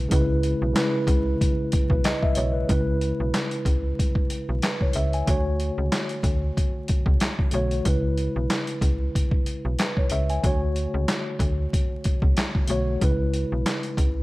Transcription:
Already playing: tine electric piano C#3 G#3 E4 B4
0.08 fm bass C#2, tine electric piano C#3 G#3 E4, kick, closed hi-hat
0.13 tine electric piano B4
0.43 closed hi-hat
0.62 fm bass B1
0.73 tine electric piano C#3 G#3 E4, snare, clap, closed hi-hat
0.77 tine electric piano B4
1.07 fm bass C#2, kick, closed hi-hat
1.41 kick, closed hi-hat
1.72 kick, closed hi-hat
1.90 fm bass B1, tine electric piano B4, kick
2.04 tine electric piano D#5, snare, clap, closed hi-hat
2.22 tine electric piano E5, kick
2.35 fm bass B1, tine electric piano C#5, closed hi-hat
2.54 tine electric piano B4
2.67 fm bass C#2, tine electric piano C#3 G#3 E4, kick, closed hi-hat
2.72 tine electric piano B4
3.01 closed hi-hat
3.20 fm bass B1
3.34 snare, clap, closed hi-hat
3.51 closed hi-hat
3.65 fm bass C#2, kick, closed hi-hat
3.99 kick, closed hi-hat
4.15 kick
4.30 closed hi-hat
4.49 fm bass B1
4.62 tine electric piano B4, snare, clap, closed hi-hat
4.81 tine electric piano C#5, kick
4.93 fm bass C#2, tine electric piano E5, closed hi-hat
5.13 tine electric piano G#5, closed hi-hat
5.26 fm bass D2, tine electric piano D3 A3 F#4, kick, closed hi-hat
5.30 tine electric piano C#5
5.60 closed hi-hat
5.78 fm bass C#2
5.92 snare, clap, closed hi-hat
6.09 closed hi-hat
6.23 fm bass D2, kick, closed hi-hat
6.57 kick, closed hi-hat
6.88 kick, closed hi-hat
7.06 fm bass C#2, kick
7.20 snare, clap, closed hi-hat
7.39 kick
7.51 fm bass B1, tine electric piano D3 A3 F#4, closed hi-hat
7.55 tine electric piano C#5
7.71 closed hi-hat
7.84 fm bass C#2, tine electric piano C#3 G#3 E4, kick, closed hi-hat
7.88 tine electric piano B4
8.18 closed hi-hat
8.36 fm bass B1
8.50 snare, clap, closed hi-hat
8.67 closed hi-hat
8.81 fm bass C#2, kick, closed hi-hat
9.15 kick, closed hi-hat
9.31 kick
9.46 closed hi-hat
9.65 fm bass B1
9.79 tine electric piano B4, snare, clap, closed hi-hat
9.97 tine electric piano C#5, kick
10.10 fm bass C#2, tine electric piano E5, closed hi-hat
10.30 tine electric piano G#5, closed hi-hat
10.42 fm bass D2, tine electric piano D3 A3 F#4, kick, closed hi-hat
10.46 tine electric piano C#5
10.76 closed hi-hat
10.94 fm bass C#2
11.08 snare, clap, closed hi-hat
11.39 fm bass D2, kick, closed hi-hat
11.73 kick, closed hi-hat
12.04 kick, closed hi-hat
12.22 fm bass C#2, kick
12.37 snare, clap, closed hi-hat
12.55 kick
12.67 fm bass B1, tine electric piano D3 A3 F#4, closed hi-hat
12.71 tine electric piano C#5
13.00 fm bass C#2, tine electric piano C#3 G#3 E4, kick, closed hi-hat
13.04 tine electric piano B4
13.34 closed hi-hat
13.52 fm bass B1
13.66 snare, clap, closed hi-hat
13.83 closed hi-hat
13.97 fm bass C#2, kick, closed hi-hat

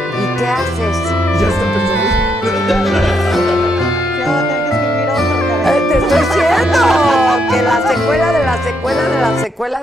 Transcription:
Already playing: cello D3, harpsichord F4 G4, violin F4, oboe B4
0.12 cello B2, harpsichord B2, oboe D5
0.35 oboe B4
0.56 cello E2, harpsichord E2 E4 G4, violin E4, oboe C5
0.81 oboe D5
1.04 harpsichord F2, cello F2, oboe E5
1.27 oboe D5
1.49 cello G2, harpsichord G2, violin A4, oboe C5
1.95 cello A2, harpsichord A2, oboe B4
2.41 cello G2, harpsichord G2, violin G4, oboe A4
2.87 cello F2, harpsichord F2, oboe G4
3.30 cello F2, harpsichord A3 D4 F4, oboe A4
3.34 harpsichord F2, violin F4
3.79 cello B2, harpsichord B2, oboe F4
4.25 cello D3, harpsichord D3, violin D4, oboe F5
4.71 cello A2, harpsichord A2, oboe E5
5.14 cello F2, harpsichord B3 D4 A4, violin D4, oboe D5
5.18 harpsichord F2
5.42 oboe C5
5.64 cello F3, harpsichord F3, oboe D5
6.07 cello E2, harpsichord B3 D4 G#4
6.11 harpsichord E2, violin E4, oboe B4
6.57 cello F2, harpsichord F2, oboe G#4
7.03 cello A2, harpsichord A2, oboe G#5
7.50 cello G#2, harpsichord G#2, oboe F5
7.92 cello A2, harpsichord A3 C4 E4
7.96 harpsichord A2, violin C4, oboe E5
8.20 oboe D5
8.42 cello E2, harpsichord E2, oboe C5
8.85 harpsichord A3 C4 E4, violin E4
8.89 cello C3, harpsichord C3, oboe A4
9.36 oboe F4

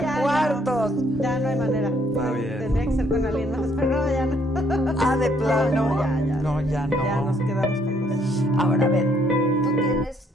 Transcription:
Already playing: ambient pad C3 G3 D4 E4 G4, synth pluck B4 C5
0.01 synth pluck C4, clean electric guitar D5
0.25 synth pluck C4
0.97 synth pluck C4
1.20 synth pluck C4, clean electric guitar C5
1.44 synth pluck E5
1.68 synth pluck B4, clean electric guitar B4
1.92 synth pluck C4
2.16 synth pluck C4, clean electric guitar B4
2.87 ambient pad D2 D3 C4 E4 G4, synth pluck C4
3.11 synth pluck C4, clean electric guitar A4
3.34 synth pluck C5
3.58 synth pluck G4
3.82 synth pluck C4, clean electric guitar C5
4.06 synth pluck C4
4.78 synth pluck C4, ambient pad D4
5.02 synth pluck C4, clean electric guitar B4
5.25 synth pluck C5
5.49 synth pluck G4, clean electric guitar C5
5.72 synth pluck C4, clean electric guitar D5
5.97 synth pluck C4
6.68 ambient pad B2 C3 G3 D4 E4
6.92 clean electric guitar B4
7.63 clean electric guitar D5
8.82 clean electric guitar C5
9.30 clean electric guitar B4
9.78 clean electric guitar B4

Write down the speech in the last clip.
ya, cuartos. no. Ya no hay manera. Está bien. Tendría que ser con alguien más, pero no, ya no. Ah, de plano. No, ya, ya. No, ya no. Ya nos quedamos con dos. Ahora, a ver, tú tienes